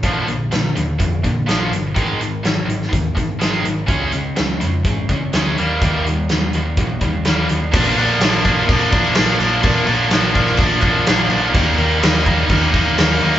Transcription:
<<
  \new Staff \with { instrumentName = "Distorted electric guitar" } { \clef bass \time 4/4 \key bes \mixolydian \tempo 4 = 125 <bes, d f>8 <bes, d>8 <bes, d>8 <bes, d>8 <bes, d>8 <bes, d>8 <bes, d f>8 <bes, d>8 | <aes, ees aes>8 <aes, ees>8 <aes, ees>8 <aes, ees>8 <aes, ees>8 <aes, ees>8 <aes, ees aes>8 <aes, ees>8 | <des aes des'>8 <des aes>8 <des aes>8 <des aes>8 <des aes>8 <des aes>8 <des aes des'>8 <ees g bes>8 | <ees g bes>8 <ees g>8 <ees g>8 <ees g>8 <ees g>8 <ees g>8 <ees g bes>8 <ees g>8 |
<bes, d f bes d'>8 <f bes d'>8 <d f bes d'>8 <bes, d f bes d'>8 <d f bes d'>8 <f bes d'>8 <bes, d f bes d'>8 <f bes d'>8 | <bes, d f bes d'>8 <f bes d'>8 <d f bes d'>8 <bes, d f bes d'>8 <d f bes d'>8 <f bes d'>8 <bes, d f bes d'>8 <f bes d'>8 | <ees g bes ees'>8 <g bes ees'>8 <ees g bes ees'>8 <ees g bes ees'>8 <ees g bes ees'>8 <g bes ees'>8 <ees g bes ees'>8 <g bes ees'>8 | }
  \new Staff \with { instrumentName = "Picked electric bass" } { \clef bass \time 4/4 \key bes \mixolydian bes,,8 bes,,8 bes,,8 ees,8 f,8 bes,8 bes,,8 g,,8 | aes,,8 aes,,8 aes,,8 aes,,8 ees,8 aes,,8 aes,,8 aes,,8 | des,8 des,8 des,8 f,8 aes,8 des8 d,8 ees,8 | ees,8 ees,8 ees,8 ees,8 bes,,8 ees,8 ees,8 ees,8 |
bes,,8 bes,,8 bes,,4 bes,,4 bes,,8 bes,,8 | bes,,8 bes,,8 bes,,8 bes,,8 bes,,8 bes,,8 bes,,8 bes,,8 | ees,8 ees,8 ees,4 ees,4 ees,8 ees,8 | }
  \new DrumStaff \with { instrumentName = "Drums" } \drummode { \time 4/4 <hh bd>8 hh8 <hh sn>8 hh8 <hh bd>8 <hh bd>8 <hh sn>8 hh8 | <hh bd>8 hh8 <hh sn>8 hh16 sn16 <hh bd>8 <hh bd>8 <hh sn>8 hh8 | <hh bd>8 hh8 <hh sn>8 hh8 <hh bd>8 <hh bd>8 <hh sn>8 hh8 | <hh bd>8 hh8 <hh sn>8 hh8 <hh bd>8 <hh bd>8 <hh sn>8 hh8 |
<cymc bd>8 cymc8 <cymc sn>8 <cymc bd>8 <cymc bd>8 <cymc bd>8 <cymc sn>8 cymc8 | <cymc bd>8 cymc8 <cymc sn>8 <cymc bd>16 sn16 <cymc bd>8 <cymc bd>8 <cymc sn>8 cymc8 | <cymc bd>8 cymc8 <cymc sn>8 <cymc bd>8 <cymc bd>8 <cymc bd>8 <cymc sn>8 cymc16 sn16 | }
>>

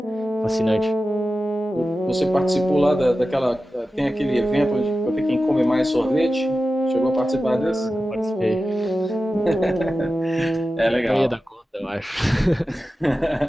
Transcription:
\new Staff \with { instrumentName = "French horn" } { \clef bass \time 4/4 \key gis \phrygian \tempo 4 = 64 a4 gis8. e16 fis4. r8 | gis4 dis'4 bis4. a8 | gis16 a16 fis16 gis16 fis16 a16 gis16 fis16 e4. r8 | }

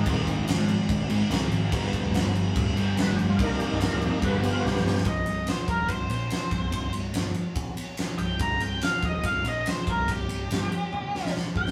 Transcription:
<<
  \new Staff \with { instrumentName = "Lead electric guitar" } { \time 4/4 \key c \minor \tempo 4 = 143 r1 | r1 | r1 | ees''4 c''8 bes'8 c''8 c''4.~ |
c''8 r2. g''8 | bes''8 g''8 f''8 ees''8 f''8 ees''8 c''8 bes'8 | g'2. r8 g''8 | }
  \new Staff \with { instrumentName = "Tonewheel organ" } { \time 4/4 \key c \minor ees'4 r2. | r2. \tuplet 3/2 { b'8 g'8 f'8 } | \tuplet 3/2 { bes'8 g'8 ees'8 bes'8 g'8 ees'8 b'8 g'8 f'8 } <fis' g'>4 | r1 |
r1 | r1 | r1 | }
  \new Staff \with { instrumentName = "Tonewheel organ" } { \time 4/4 \key c \minor <bes c'>8 r2. r8 | <f b>4. r2 r8 | <ees bes d'>2 <f b>2 | r1 |
r1 | r1 | r1 | }
  \new Staff \with { instrumentName = "Distorted electric guitar" } { \clef bass \time 4/4 \key c \minor <aes, ees aes>2~ <aes, ees aes>8 <aes, ees aes>8 <aes, ees aes>4 | <g, d g>2~ <g, d g>8 <g, d g>8 <g, d g>4 | <c, g, c>2 <g, d g>2 | r1 |
r1 | r1 | r1 | }
  \new Staff \with { instrumentName = "Picked electric bass" } { \clef bass \time 4/4 \key c \minor ees,,8 r16 aes,,8 aes,8 r16 aes,,4 c,8 aes,,8 | g,,8 r16 d,,8 g,,8. d,,8 g,,8. f,,8 g,16 | c,,8 r16 c,,8 d,,8 r16 g,,4 b,,8 g,8 | c,,8 c,,8 r8 ees,,8 c,,8 bes,,8 r8 c,,8 |
c,,8 c,,8 g,,8 r2 c,,8 | c,,8 c,,8 r8 ees,,8 c,,8 bes,,8 r8 c,,8 | c,,8 c,,8 g,,8 r2 c,,8 | }
  \new DrumStaff \with { instrumentName = "Drums" } \drummode { \time 4/4 <cymc bd>8 <cymc bd>8 <cymc sn>8 cymc8 <cymc bd>8 cymc8 <cymc sn>8 cymc8 | <cymc bd>8 <cymc bd>8 <cymc sn>8 cymc8 <cymc bd>8 cymc8 <cymc sn>8 cymc8 | <cymc bd>8 cymc8 <cymc sn>8 cymc8 <cymc bd>8 cymc8 sn16 sn16 sn16 sn16 | <bd cymr>8 cymr8 <cymr sn>8 <bd cymr>8 <bd cymr>8 cymr8 <cymr sn>8 <bd cymr>8 |
<bd cymr>8 cymr8 <cymr sn>8 cymr8 <bd cymr>8 cymr8 <cymr sn>8 cymr8 | <bd cymr>8 cymr8 <cymr sn>8 <bd cymr>8 <bd cymr>8 cymr8 <cymr sn>8 <bd cymr>8 | <bd cymr>8 cymr8 <cymr sn>8 cymr8 tommh8 sn16 sn16 sn8 bd16 sn16 | }
>>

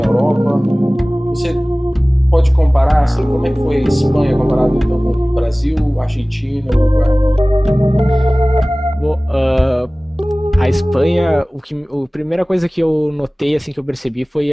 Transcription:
<<
  \new Staff \with { instrumentName = "Tonewheel organ" } { \time 12/8 \key f \mixolydian \tempo 4. = 63 bes'16 f'16 <a' bes'>16 f'16 <e' f'>2 r2 <c' g' aes'>8 <c' aes'>8 | <c' aes'>8 <a f'>8 <a f'>8 <a f'>8 f'8 r2 <ees' b' c''>8 <ees' c''>8 <g' ees''>8 | <g' ees''>8 <a' f''>8 <a' f''>8 <e'' f''>8 r2 <g' aes'>2 | }
  \new Staff \with { instrumentName = "Tonewheel organ" } { \clef bass \time 12/8 \key f \mixolydian <d g aes c'>4. r1 r8 | <ees a d' g'>4. r1 r8 | <d ees g a>8 r1 r4. | }
  \new Staff \with { instrumentName = "Upright bass" } { \clef bass \time 12/8 \key f \mixolydian bes,4. bes,,4. c,4. bes,,4. | f,,4. bes,,4. a,,4. g,,4. | c,4. d,4. ees,4. f,4. | }
>>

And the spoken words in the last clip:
Europa, você pode comparar assim, como é que foi Espanha comparado então com Brasil, Argentina, Uruguai? Bom, uh, a Espanha, o que, a primeira coisa que eu notei assim que eu percebi foi